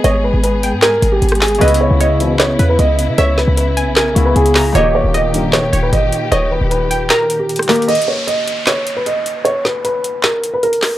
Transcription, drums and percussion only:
0.04 closed hi-hat
0.44 closed hi-hat
0.63 closed hi-hat
0.82 snare, clap, closed hi-hat
1.02 closed hi-hat
1.22 closed hi-hat
1.29 cross-stick, closed hi-hat
1.35 closed hi-hat
1.41 snare, clap, closed hi-hat, open hi-hat
1.48 closed hi-hat
1.55 closed hi-hat
1.61 closed hi-hat
1.68 closed hi-hat
1.74 closed hi-hat
2.01 closed hi-hat
2.20 closed hi-hat
2.39 snare, clap, closed hi-hat
2.59 closed hi-hat
2.79 closed hi-hat
2.99 closed hi-hat
3.18 closed hi-hat
3.38 snare
3.57 closed hi-hat
3.77 closed hi-hat
3.96 snare, clap, closed hi-hat
4.16 closed hi-hat
4.36 closed hi-hat
4.46 closed hi-hat
4.55 snare, clap, open hi-hat
4.75 closed hi-hat
5.14 closed hi-hat
5.34 closed hi-hat
5.53 snare, clap, closed hi-hat
5.73 closed hi-hat
5.93 closed hi-hat
6.12 closed hi-hat
6.32 closed hi-hat
6.71 closed hi-hat
6.91 closed hi-hat
7.10 snare, clap, closed hi-hat
7.30 closed hi-hat
7.49 closed hi-hat
7.56 cross-stick, closed hi-hat
7.63 closed hi-hat
7.68 snare, clap, closed hi-hat, open hi-hat
7.76 closed hi-hat
7.82 closed hi-hat
7.89 closed hi-hat
7.95 closed hi-hat
8.02 closed hi-hat
8.28 closed hi-hat
8.48 closed hi-hat
8.66 snare, clap, closed hi-hat
8.87 closed hi-hat
9.06 closed hi-hat
9.26 closed hi-hat
9.45 closed hi-hat
9.65 snare
9.85 closed hi-hat
10.04 closed hi-hat
10.23 snare, clap, closed hi-hat
10.44 closed hi-hat
10.63 closed hi-hat
10.73 closed hi-hat
10.82 snare, clap, open hi-hat

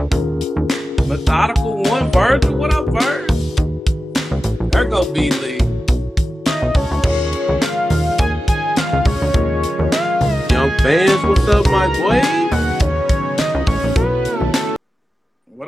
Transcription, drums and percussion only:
0.12 kick, closed hi-hat, muted conga, low conga
0.41 closed hi-hat
0.56 high conga
0.70 snare, clap, closed hi-hat
0.98 kick, open hi-hat, muted conga, high conga, low conga
1.27 kick, closed hi-hat
1.56 kick, closed hi-hat, muted conga, high conga
1.84 snare, clap, closed hi-hat, muted conga, high conga
2.13 kick, closed hi-hat
2.42 kick, closed hi-hat, muted conga, low conga
2.71 kick, closed hi-hat, muted conga
2.87 high conga
3.00 snare, clap, closed hi-hat
3.29 kick, open hi-hat, muted conga, high conga, low conga
3.57 kick, closed hi-hat
3.87 kick, closed hi-hat, high conga
4.15 snare, clap, closed hi-hat, muted conga, high conga
4.44 closed hi-hat, muted conga
4.73 kick, closed hi-hat, muted conga, low conga
5.02 closed hi-hat, muted conga
5.18 high conga
5.30 snare, clap, closed hi-hat, muted conga
5.59 kick, closed hi-hat, high conga, low conga
5.88 kick, closed hi-hat
6.17 kick, closed hi-hat, high conga
6.46 snare, clap, closed hi-hat, muted conga, high conga
6.74 kick, open hi-hat, muted conga, low conga
7.04 kick, crash, low conga
7.33 closed hi-hat
7.48 high conga
7.62 snare, clap, closed hi-hat
7.90 open hi-hat, muted conga, high conga, low conga
8.18 kick, closed hi-hat
8.48 kick, closed hi-hat, high conga
8.76 snare, clap, closed hi-hat, muted conga, high conga
9.05 kick, open hi-hat, low conga
9.34 kick, closed hi-hat, low conga
9.63 closed hi-hat, muted conga
9.79 high conga
9.92 snare, clap, closed hi-hat
10.21 open hi-hat, high conga, low conga
10.49 kick, closed hi-hat, muted conga
10.79 kick, closed hi-hat, muted conga, high conga
11.07 snare, clap, closed hi-hat, high conga
11.36 kick, open hi-hat, muted conga, low conga
11.52 kick
11.65 kick, closed hi-hat, low conga
11.94 closed hi-hat
12.10 high conga
12.23 snare, clap, closed hi-hat
12.52 open hi-hat, muted conga, high conga, low conga
12.80 kick, closed hi-hat
13.09 kick, closed hi-hat, high conga
13.38 snare, clap, closed hi-hat, muted conga, high conga
13.67 kick, open hi-hat, low conga
13.96 kick, closed hi-hat, muted conga, low conga
14.25 closed hi-hat
14.40 high conga
14.54 snare, clap, closed hi-hat

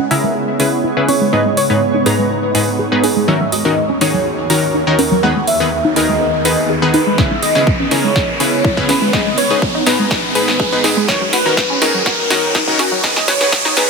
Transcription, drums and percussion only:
0.11 open hi-hat
0.60 open hi-hat
1.08 open hi-hat
1.57 open hi-hat
2.06 open hi-hat
2.55 open hi-hat
3.04 open hi-hat
3.52 open hi-hat
4.01 open hi-hat
4.50 open hi-hat
4.99 open hi-hat
5.47 open hi-hat
5.96 open hi-hat
6.45 open hi-hat
6.94 open hi-hat
7.18 kick, snare
7.43 open hi-hat
7.55 snare
7.67 kick
7.91 snare, open hi-hat
8.16 kick, snare
8.40 open hi-hat
8.65 kick
8.77 kick
8.89 snare, open hi-hat
9.13 kick, snare
9.38 open hi-hat
9.62 kick
9.86 snare, open hi-hat
10.11 kick, snare
10.35 open hi-hat
10.48 snare
10.60 kick
10.84 snare, open hi-hat
11.08 kick, snare
11.33 snare, open hi-hat
11.57 kick, snare
11.82 snare, open hi-hat
12.06 kick, snare
12.30 snare, open hi-hat
12.55 kick, snare
12.68 kick
12.79 snare, open hi-hat
13.04 kick, snare
13.16 snare
13.28 kick, snare, open hi-hat
13.41 snare
13.52 kick, snare
13.65 snare
13.77 snare, open hi-hat

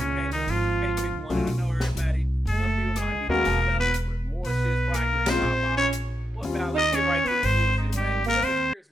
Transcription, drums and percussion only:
0.32 open hi-hat
0.48 open hi-hat
0.97 cross-stick, closed hi-hat
1.30 open hi-hat
1.47 open hi-hat
1.80 snare
1.97 closed hi-hat
2.47 open hi-hat
2.96 cross-stick, closed hi-hat
3.45 open hi-hat
3.94 closed hi-hat
4.45 open hi-hat
4.94 cross-stick, closed hi-hat
5.26 snare, ride
5.93 closed hi-hat
6.43 open hi-hat
6.93 cross-stick, closed hi-hat
7.26 open hi-hat
7.43 open hi-hat
7.93 closed hi-hat
8.24 open hi-hat
8.42 open hi-hat

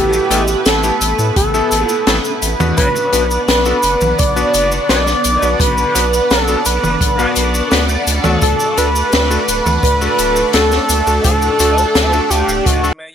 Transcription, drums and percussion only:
0.13 cabasa
0.31 closed hi-hat, cabasa
0.48 cabasa
0.66 snare, closed hi-hat, cabasa
0.83 cabasa
1.01 closed hi-hat, cabasa
1.19 cabasa
1.36 kick, closed hi-hat, cabasa
1.54 cabasa
1.72 closed hi-hat, cabasa
1.89 cabasa
2.07 snare, closed hi-hat, cabasa
2.25 cabasa
2.42 closed hi-hat, cabasa
2.60 mid tom, cabasa
2.78 kick, closed hi-hat, cabasa
2.96 cabasa
3.13 closed hi-hat, cabasa
3.31 cabasa
3.49 snare, closed hi-hat, cabasa
3.65 cabasa
3.83 closed hi-hat, cabasa
4.01 mid tom, cabasa
4.19 kick, closed hi-hat, cabasa
4.37 cabasa
4.54 closed hi-hat, cabasa
4.72 cabasa
4.89 snare, closed hi-hat, cabasa
5.07 snare, cabasa
5.24 closed hi-hat, cabasa
5.43 cabasa
5.60 kick, closed hi-hat, cabasa
5.78 cabasa
5.96 closed hi-hat, cabasa
6.13 cabasa
6.31 snare, closed hi-hat, cabasa
6.48 cabasa
6.66 closed hi-hat, cabasa
6.84 mid tom, cabasa
7.01 kick, closed hi-hat, cabasa
7.19 cabasa
7.36 closed hi-hat, cabasa
7.54 cabasa
7.71 snare, closed hi-hat, cabasa
7.89 cabasa
8.07 closed hi-hat, cabasa
8.24 mid tom, cabasa
8.42 kick, closed hi-hat, cabasa
8.60 cabasa
8.78 closed hi-hat, cabasa
8.96 cabasa
9.13 snare, closed hi-hat, cabasa
9.31 cabasa
9.48 closed hi-hat, cabasa
9.66 mid tom, cabasa
9.83 kick, closed hi-hat, cabasa
10.02 cabasa
10.19 closed hi-hat, cabasa
10.36 cabasa
10.53 snare, closed hi-hat, cabasa
10.72 snare, cabasa
10.89 closed hi-hat, cabasa
11.07 cabasa
11.24 kick, closed hi-hat, cabasa
11.42 cabasa
11.60 closed hi-hat, cabasa
11.78 cabasa
11.95 snare, closed hi-hat, cabasa
12.13 cabasa
12.31 closed hi-hat, cabasa
12.49 cabasa
12.66 kick, closed hi-hat, cabasa
12.84 cabasa

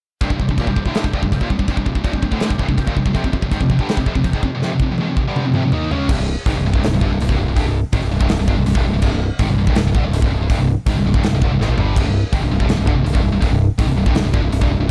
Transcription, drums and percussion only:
0.21 kick, china
0.30 kick
0.40 kick
0.49 kick
0.58 kick, china
0.67 kick
0.76 kick
0.86 kick
0.95 snare, china
1.04 kick
1.13 kick
1.23 kick
1.32 kick, china
1.41 kick
1.50 kick
1.59 kick
1.68 kick, china
1.77 kick
1.86 kick
1.95 kick
2.04 kick, china
2.13 kick
2.23 kick
2.32 kick
2.40 snare, china
2.50 kick
2.59 kick
2.69 kick
2.78 kick, china
2.87 kick
2.97 kick
3.06 kick
3.15 kick, china
3.24 kick
3.33 kick
3.42 kick
3.52 kick, china
3.61 kick
3.70 kick
3.79 kick
3.89 snare, china
3.97 kick
4.06 kick
4.15 kick
4.24 kick, china
4.33 kick
4.43 kick
4.62 snare
4.80 kick
4.98 high tom
5.17 kick
5.36 mid tom
5.54 mid tom
5.72 floor tom
5.91 floor tom
6.09 kick, crash
6.46 kick, open hi-hat
6.74 kick
6.84 snare, open hi-hat
7.01 kick
7.20 open hi-hat
7.29 kick
7.57 kick, open hi-hat
7.93 kick, open hi-hat
8.21 kick
8.29 snare, open hi-hat
8.48 kick
8.66 open hi-hat
8.75 kick
9.02 kick, crash
9.39 kick, open hi-hat
9.67 kick
9.75 snare, open hi-hat
9.95 kick
10.13 open hi-hat
10.22 kick
10.50 kick, open hi-hat
10.87 kick, open hi-hat
11.14 kick
11.24 snare, open hi-hat
11.42 kick
11.61 snare
11.78 floor tom
11.96 kick, crash, splash
12.33 kick, open hi-hat
12.60 kick
12.69 snare, open hi-hat
12.87 kick
13.06 open hi-hat
13.15 kick
13.42 kick, open hi-hat
13.79 kick, open hi-hat
14.06 kick
14.15 snare, open hi-hat
14.34 kick
14.52 open hi-hat
14.62 kick

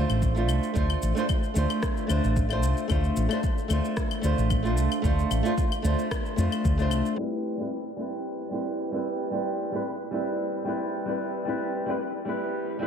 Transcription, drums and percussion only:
0.10 claves, shaker
0.22 kick, shaker
0.37 shaker
0.49 claves, shaker
0.63 shaker
0.76 kick, shaker
0.90 claves, shaker
1.02 shaker
1.17 shaker
1.29 kick, claves, shaker
1.44 shaker
1.56 shaker
1.70 claves, shaker
1.83 kick, cross-stick, shaker
1.97 shaker
2.09 claves, shaker
2.24 shaker
2.36 kick, shaker
2.50 claves, shaker
2.63 shaker
2.77 shaker
2.90 kick, claves, shaker
3.04 shaker
3.16 shaker
3.31 claves, shaker
3.43 kick, shaker
3.58 shaker
3.70 claves, shaker
3.85 shaker
3.97 kick, cross-stick, shaker
4.11 claves, shaker
4.24 shaker
4.38 shaker
4.50 kick, claves, shaker
4.65 shaker
4.77 shaker
4.92 claves, shaker
5.04 kick, shaker
5.19 shaker
5.31 claves, shaker
5.45 shaker
5.58 kick, shaker
5.72 claves, shaker
5.84 shaker
5.99 shaker
6.11 kick, cross-stick, claves, shaker
6.26 shaker
6.38 shaker
6.52 claves, shaker
6.65 kick, shaker
6.79 shaker
6.91 claves, shaker
7.06 shaker
7.72 shaker
9.60 shaker
10.40 shaker
11.74 shaker
12.01 shaker
12.15 shaker
12.27 shaker
12.54 shaker
12.69 shaker
12.81 shaker

